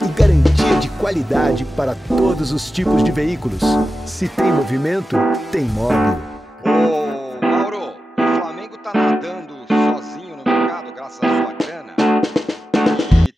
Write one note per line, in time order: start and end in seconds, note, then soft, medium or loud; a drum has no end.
0.20 0.56 D2 medium
0.20 kick loud
0.20 snare medium
0.45 snare medium
0.58 0.77 A3 medium
0.58 0.77 D4 medium
0.58 0.77 F#4 medium
0.58 tambourine medium
0.71 snare medium
1.34 1.52 B3 medium
1.34 1.53 E4 medium
1.34 1.53 G4 medium
2.10 2.28 B3 medium
2.10 2.29 E4 medium
2.10 2.29 G4 medium
2.86 3.04 A3 medium
2.86 3.05 D4 medium
2.86 3.05 F#4 medium
3.62 3.80 A3 medium
3.62 3.81 D4 medium
3.62 3.80 F#4 medium
3.81 muted clean electric guitar stroke soft
4.38 4.56 B3 medium
4.38 4.57 E4 medium
4.38 4.57 G4 medium
5.14 5.32 B3 medium
5.14 5.32 E4 medium
5.14 5.33 G4 medium
5.90 6.08 A3 medium
5.90 6.09 D4 medium
5.90 6.09 F#4 medium
6.66 6.84 A3 medium
6.66 6.85 D4 medium
6.66 6.84 F#4 medium
6.85 muted clean electric guitar stroke soft
7.42 7.60 B3 medium
7.42 7.61 E4 medium
7.42 7.61 G4 medium
8.18 8.36 B3 medium
8.18 8.37 E4 medium
8.18 8.37 G4 medium
8.94 9.12 A3 medium
8.94 9.13 D4 medium
8.94 9.13 F#4 medium
9.70 9.88 A3 medium
9.70 9.89 D4 medium
9.70 9.89 F#4 medium
10.46 10.64 B3 medium
10.46 10.65 E4 medium
10.46 10.65 G4 medium
11.22 11.41 B3 medium
11.22 11.41 E4 medium
11.22 11.41 G4 medium
11.60 snare medium
11.98 12.16 A3 medium
11.98 12.17 D4 medium
11.98 12.17 F#4 medium
11.98 snare medium
12.23 snare medium
12.36 snare medium
12.49 snare medium
12.74 12.92 A3 medium
12.74 12.93 D4 medium
12.74 12.92 F#4 medium
12.74 snare medium
12.86 snare medium
12.93 muted clean electric guitar stroke soft
12.99 snare medium
13.11 13.26 E2 loud
13.11 kick loud
13.11 crash medium